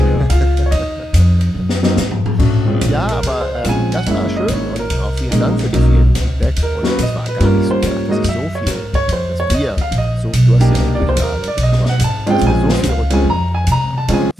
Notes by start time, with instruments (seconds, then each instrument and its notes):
Already playing: upright bass C2, grand piano F3 G#3 C4 D#4 G#4 G#5
0.15 kick
0.30 upright bass C#2, grand piano F4 F5, kick, hi-hat pedal, ride
0.57 ride
0.66 grand piano C#5
0.71 upright bass D#2, grand piano D#4 D#5, kick, ride
1.13 upright bass F2, kick, hi-hat pedal, ride
1.41 ride
1.54 upright bass F#2
1.69 snare
1.83 grand piano F#3 A#3 C4 D#4, snare
1.97 upright bass G#2, snare, hi-hat pedal
2.11 floor tom
2.25 muted upright bass stroke, floor tom
2.39 upright bass A#2, grand piano A3 C#4 D4 F#4, kick, crash
2.66 grand piano G#3 C4 C#4 F4
2.81 upright bass A#1, kick, hi-hat pedal, ride
3.09 grand piano A#4, ride
3.23 upright bass C#2, kick, ride
3.27 grand piano G#4
3.41 grand piano C5
3.55 grand piano F5
3.64 upright bass A#1, grand piano G#3 C4 C#4 F4, kick, hi-hat pedal, ride
3.69 grand piano G#5
3.92 grand piano F#5, ride
4.06 upright bass F#1, grand piano G#3 A#3 C#4 E4, kick, ride
4.11 grand piano E5
4.37 grand piano D#5
4.48 upright bass G#1, kick, hi-hat pedal, ride
4.54 grand piano C#5
4.76 grand piano A#4, ride
4.90 upright bass C2, kick, ride
5.17 ride
5.31 upright bass A#1, grand piano G#3 A#3 C#4 D#4, kick, hi-hat pedal, ride
5.59 snare, ride
5.73 upright bass B1, grand piano F#3 A#3 C#4 D#4, kick, ride
6.15 upright bass C#2, kick, snare, hi-hat pedal, ride
6.42 kick, ride
6.56 upright bass D#2, kick, ride
6.63 grand piano A#4
6.83 grand piano F#3 A#3 C#4 F#4, snare
6.87 grand piano B4
6.99 upright bass A#2, kick, hi-hat pedal, ride
7.03 grand piano D#5
7.26 grand piano B4, ride
7.39 upright bass G2, grand piano G3 A#3 C#4 F4, kick, ride
7.44 grand piano A#4
7.67 grand piano C5, muted upright bass stroke
7.82 upright bass G#2, kick, hi-hat pedal, ride
7.87 grand piano C#5
8.09 grand piano G#3 A#3 D#4 F#4 D#5
8.24 upright bass F#2, kick, ride
8.29 grand piano E5
8.55 grand piano C#5
8.66 upright bass G#2, kick, snare, hi-hat pedal, ride
8.70 grand piano A#4
8.94 grand piano C#5, kick, ride
9.08 upright bass F2, kick, ride
9.13 grand piano C5
9.40 grand piano C#5
9.50 upright bass D#2, kick, hi-hat pedal, ride
9.54 grand piano D#5
9.77 kick, ride
9.81 grand piano F5
9.91 upright bass A#1, kick, ride
9.98 grand piano D#5
10.33 upright bass B1, kick, hi-hat pedal, ride
10.60 grand piano A#3 D4 D#4 G4, ride
10.75 upright bass C2, kick, snare, ride
10.95 grand piano D5
11.02 kick
11.09 grand piano C5
11.16 upright bass D#2, kick, hi-hat pedal, ride
11.23 grand piano A#4
11.43 muted upright bass stroke, ride
11.48 grand piano D5
11.57 upright bass B1, kick, ride
11.63 grand piano D#5
11.72 snare
11.85 grand piano F#5, snare
11.99 upright bass G#1, kick, hi-hat pedal, ride
12.04 grand piano A5
12.27 grand piano G#3 C4 C#4 F4 G5, ride
12.41 upright bass A#1, kick, ride
12.47 grand piano G#5
12.69 grand piano C5, snare
12.83 upright bass C#2, kick, hi-hat pedal, ride
12.89 grand piano F5
13.10 grand piano G#3 C4 C#4 F4 G#5, ride
13.25 upright bass F2, kick
13.30 grand piano A#5
13.55 grand piano G#5
13.67 upright bass C3, kick, hi-hat pedal, ride
13.72 grand piano A#5
13.98 grand piano A5
14.08 upright bass C#3, grand piano G#3 C4 C#4 F4, kick, ride
14.13 grand piano G#5